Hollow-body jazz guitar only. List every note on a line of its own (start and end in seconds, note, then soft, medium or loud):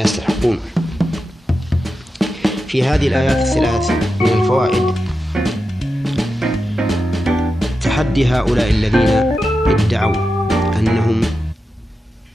3.89 4.00 F3 soft
3.89 4.00 A#3 medium
3.89 4.00 D#4 medium
3.89 4.01 G4 medium
5.35 5.45 F#3 medium
5.35 5.46 C4 medium
5.35 5.46 F4 medium
6.42 6.53 F3 medium
6.42 6.53 C4 medium
6.42 6.53 D#4 medium
6.78 7.24 F3 medium
6.78 7.24 C4 medium
6.78 7.24 D#4 medium
7.26 7.47 E3 soft
7.26 7.47 B3 medium
7.26 7.47 D4 medium
7.26 7.47 G4 medium
7.85 8.31 G3 medium
7.85 8.31 C#4 medium
7.85 8.32 E4 medium
8.93 9.04 D3 medium
8.93 9.05 A3 medium
8.93 9.05 C4 medium
8.93 9.05 F4 medium
9.66 9.77 D3 medium
9.66 9.77 A3 medium
9.66 9.78 C4 medium
9.66 9.78 F4 medium
10.51 10.71 F3 medium
10.51 10.72 A#3 medium
10.51 10.72 D4 medium
10.87 11.07 F#3 medium
10.87 11.07 A#3 medium
10.87 11.08 E4 medium
10.87 11.08 G#4 medium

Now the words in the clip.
يستحقون. في هذه الآيات الثلاث من الفوائد تحدي هؤلاء الذين ادعوا أنهم